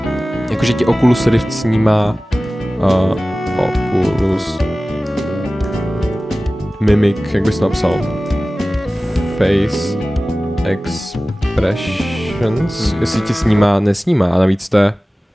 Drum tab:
CC |----------------|----------------|----------------|----------------|
HH |----------------|x-x-x-x-x-x-x-o-|x-x-x-x-x-x-x-x-|x-x-x-x-x-x-x-o-|
SD |----------------|-o--o-------o---|----o-------o---|----o--o----o---|
T1 |----------------|----------------|----------------|----------------|
T2 |----------------|----------------|----------------|----------------|
FT |----------------|----------------|----------------|----------------|
BD |----------------|o---------o--o--|o------o--o--o--|o---------o--o--|

CC |----------------|x---------------|
HH |x-x-x-x-x-x-----|--x-x-o-x-x-x-o-|
SD |----o-----------|----o-------o---|
T1 |------------o---|----------------|
T2 |--------------o-|----------------|
FT |---------------o|----------------|
BD |o------o--o-----|oo--------o---o-|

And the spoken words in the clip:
jakože ti Oculus Rift snímá uh, Oculus Mimic, jak bys to napsal? Face Expressions, Hmm. hmm. jestli ti snímá, nesnímá, a navíc to je,